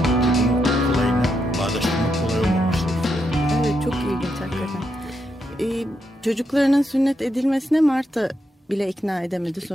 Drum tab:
HH |x-x-x-x-x-xxx-xx|x-xxx-xxx-x-x-xx|x-x-x-x-x-xxx-xx|x-xxx-xxx-x-x-xx|
SD |-o--o-------o---|----o-------o---|----------------|----------------|
BD |o-----o-o-------|o-o---o---o---o-|o---o-o-----o---|o-o---o---o-o---|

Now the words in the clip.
ki bunu kolayına bağdaştırmak kolay olmamıştır Freud'la. Evet çok ilginç hakikaten. Ya, Ee, çocuklarının sünnet edilmesine Marta bile ikna edemedi sonuçta.